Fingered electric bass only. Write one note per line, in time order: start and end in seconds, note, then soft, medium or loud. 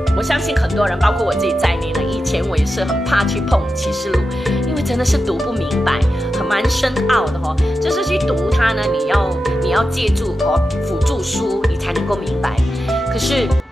0.08 0.47 G1 loud
0.56 0.67 A1 medium
0.69 1.01 G1 medium
1.01 1.40 F1 medium
1.64 2.14 G1 loud
2.26 2.51 B1 loud
2.58 2.96 C2 loud
3.06 3.17 B1 medium
3.21 3.46 G1 medium
3.51 3.90 D2 medium
4.14 4.39 C2 loud
4.45 4.70 C2 medium
4.77 5.08 F1 medium
5.08 5.47 G1 loud
5.56 5.67 F1 medium
5.70 5.95 F1 loud
6.02 6.41 A1 medium
6.65 7.15 G1 loud
7.27 7.90 D2 loud
8.06 8.18 D2 medium
8.20 8.45 C2 loud
8.51 8.90 A1 medium
9.14 9.39 D2 loud
9.46 9.71 C2 loud
9.77 10.02 F1 medium
10.07 10.46 G1 loud
10.56 10.68 A1 medium
10.71 11.02 G1 medium
11.02 11.40 F1 medium
11.64 12.14 G1 loud
12.27 12.52 B1 medium
12.58 12.97 C2 loud
13.06 13.18 B1 medium
13.20 13.45 G1 medium
13.52 13.60 D2 medium